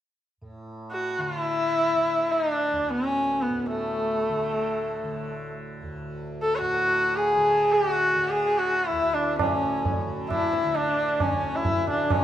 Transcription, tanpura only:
0.41 3.50 A2 soft
1.18 1.94 D3 soft
1.94 4.29 D3 soft
2.72 5.82 D2 soft
3.50 6.60 A2 soft
4.29 5.03 D3 soft
5.03 7.36 D3 medium
5.82 8.92 D2 medium
6.61 9.39 A2 medium
7.36 8.14 D3 medium
8.14 10.04 D3 medium
8.92 11.26 D2 medium
9.39 11.86 A2 medium
10.04 10.64 D3 soft
10.64 12.24 D3 medium
11.26 12.24 D2 medium
11.87 12.24 A2 soft

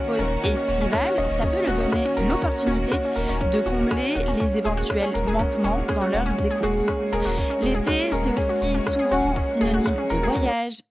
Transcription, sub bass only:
0.19 0.36 D#1 medium
0.68 0.86 D#1 medium
1.18 1.27 D#1 loud
1.30 1.48 D#1 loud
1.67 1.85 D#1 medium
2.17 2.34 D#1 loud
2.67 2.84 D#1 loud
3.16 3.25 D#1 loud
3.28 3.46 D#1 loud
3.66 3.83 D#1 medium
4.16 4.33 D#1 medium
4.65 4.82 D#1 loud
5.15 5.23 D#1 loud
5.27 5.44 D#1 loud
5.64 5.81 D#1 medium
6.13 6.31 D#1 medium
6.63 6.81 D#1 loud
7.12 7.21 D#1 loud
7.25 7.43 D#1 loud
7.62 7.80 D#1 medium
8.12 8.29 D#1 medium
8.61 8.79 D#1 loud
9.11 9.20 D#1 loud
9.23 9.41 D#1 loud
9.61 9.78 D#1 medium
10.10 10.28 D#1 medium

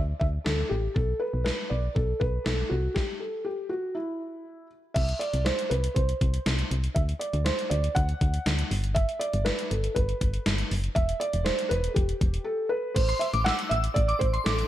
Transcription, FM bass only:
0.00 0.14 D2 loud
0.21 0.39 D2 loud
0.46 0.64 D2 loud
0.71 0.89 A1 medium
0.96 1.14 B1 loud
1.34 1.51 B1 medium
1.71 1.89 B1 loud
1.96 2.14 B1 loud
2.21 2.39 B1 loud
2.46 2.64 B1 loud
2.71 2.89 C2 loud
4.96 5.14 C2 loud
5.34 5.51 C2 medium
5.71 5.89 C2 loud
5.96 6.14 C2 loud
6.21 6.39 C2 loud
6.46 6.64 C2 loud
6.71 6.89 C2 medium
6.96 7.14 D2 loud
7.33 7.51 D2 loud
7.71 7.89 D2 loud
7.96 8.14 D2 loud
8.21 8.39 D2 loud
8.46 8.64 D2 loud
8.71 9.06 G1 loud
9.34 9.51 G1 loud
9.71 9.89 G1 loud
9.96 10.14 G1 loud
10.21 10.39 G1 loud
10.46 10.64 G1 loud
10.71 10.89 F#1 loud
10.96 11.14 E1 loud
11.34 11.51 E1 loud
11.71 11.89 E1 loud
11.96 12.14 E1 loud
12.21 12.39 E1 loud
12.96 13.14 A1 loud
13.34 13.51 A1 loud
13.71 13.89 A1 loud
13.96 14.14 A1 loud
14.21 14.39 A1 loud
14.46 14.64 A1 loud

